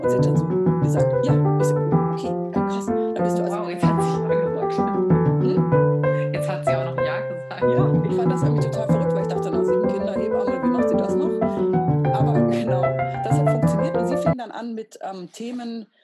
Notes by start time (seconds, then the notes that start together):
0.04 B2 B4
0.19 D3
0.35 E3
0.50 F#3
0.66 E3
0.81 D3
0.97 C3 C5
1.13 B4
1.28 D3 A4
1.45 G4
1.60 B4
1.76 A4
1.92 E3 G4
2.24 F3
2.56 G3
2.87 A3 F4
3.19 F3
3.83 E3 E4
3.98 G4
4.14 A4
4.29 B4
4.46 A4
4.62 G4
4.78 G3 G4
4.95 F#3
5.10 E3 A4
5.25 D3
5.41 F#3
5.57 E3
5.72 D3 B4
6.03 C5
6.35 D5
6.67 C3 E5
6.98 C5
7.61 B2 B4
7.78 D3
7.94 E3
8.09 F#3
8.25 E3
8.42 D3
8.58 C3 C5
8.73 D5
8.89 E3 C5
9.05 B4
9.20 A4
9.35 G4
9.53 F#3 A4
9.68 B4
9.84 G3 C5
10.00 D5
10.15 A3 C5
10.31 B4
10.47 C4 C5
10.63 B3
10.78 A3 D5
10.93 G3
11.09 F#3
11.25 A3
11.41 G3 E5
11.57 F#3
11.73 E3 F#5
11.88 D3
12.05 C3 G5
12.20 D3
12.35 A#2 D5
12.67 C3
12.83 E5
12.99 F5
13.14 G5
13.30 D3 F5
13.46 E5
13.62 E3 D5
13.79 C5
13.94 F3 A#4
14.11 D5
14.26 E3 E5